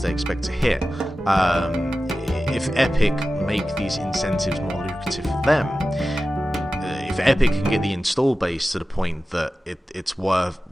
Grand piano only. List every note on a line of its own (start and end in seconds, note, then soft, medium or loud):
0.07 0.37 D3 medium
0.07 0.37 D4 medium
0.07 0.38 D5 medium
0.43 0.74 F#3 medium
0.43 0.74 F#4 medium
0.43 0.74 A4 medium
0.81 1.11 D3 medium
0.81 1.11 D4 medium
0.81 1.12 D5 medium
1.18 1.48 G#3 medium
1.18 1.49 G#4 medium
1.18 1.49 B4 medium
1.55 1.70 C3 medium
1.55 1.70 C4 medium
1.55 1.71 C5 medium
1.74 2.04 C3 medium
1.74 2.04 C4 medium
1.74 2.04 C5 medium
2.10 2.41 E3 medium
2.10 2.41 E4 medium
2.10 2.41 G4 medium
2.47 2.63 C3 medium
2.47 2.63 C4 medium
2.47 2.63 C5 medium
2.66 2.97 E3 medium
2.66 2.97 E4 medium
2.66 2.97 G4 medium
3.03 3.34 D3 medium
3.03 3.34 D4 medium
3.03 3.34 D5 medium
3.41 3.71 F#3 medium
3.41 3.71 F#4 medium
3.41 3.71 A4 medium
3.78 4.08 D3 medium
3.78 4.08 D4 medium
3.78 4.08 D5 medium
4.15 4.45 F#3 medium
4.15 4.45 F#4 medium
4.15 4.45 A4 medium
4.51 4.67 D3 medium
4.51 4.67 D4 medium
4.51 4.67 D5 medium
4.71 5.01 D3 medium
4.71 5.01 D4 medium
4.71 5.01 D5 medium
5.07 5.37 F3 medium
5.07 5.38 F4 medium
5.07 5.38 G4 medium
5.44 5.59 D3 medium
5.44 5.59 D4 medium
5.44 5.59 D5 medium
5.62 5.93 F3 medium
5.62 5.93 F4 medium
5.62 5.93 G4 medium
6.00 6.30 D3 medium
6.00 6.30 D4 medium
6.00 6.30 D5 medium
6.36 6.67 F#3 medium
6.36 6.67 F#4 medium
6.36 6.67 A4 medium
6.73 7.03 D3 medium
6.73 7.04 D4 medium
6.73 7.04 D5 medium
7.10 7.40 F#3 medium
7.10 7.41 F#4 medium
7.10 7.41 A4 medium
7.47 7.62 D3 medium
7.47 7.62 D4 medium
7.47 7.63 D5 medium
7.66 7.83 G3 medium
7.66 7.83 D4 medium
7.66 7.83 E4 medium
7.66 7.83 F4 medium
7.66 7.83 G4 medium
7.66 7.83 A4 loud